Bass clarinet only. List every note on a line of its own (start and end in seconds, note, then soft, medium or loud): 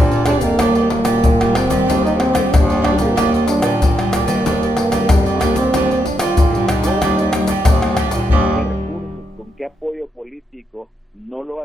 0.00 0.36 A#2 loud
0.42 0.57 F2 medium
0.59 1.00 D#2 medium
1.05 1.20 A#2 medium
1.23 1.64 A#2 medium
1.70 1.85 D#3 medium
1.89 2.43 D#2 medium
2.52 2.94 D#2 loud
2.98 3.13 A#2 medium
3.17 3.58 D#2 medium
3.63 3.77 A#2 medium
3.82 4.23 A#2 medium
4.27 4.42 D#3 medium
4.46 4.73 D#2 medium
4.76 5.06 G2 medium
5.09 5.39 F2 medium
5.40 5.70 D#2 medium
5.73 6.05 D#2 medium
6.38 6.93 A#2 medium
7.03 7.17 D#2 medium
7.19 7.60 D#2 medium
7.66 8.08 D#2 loud
8.13 8.28 A#2 medium
8.31 8.61 D#2 loud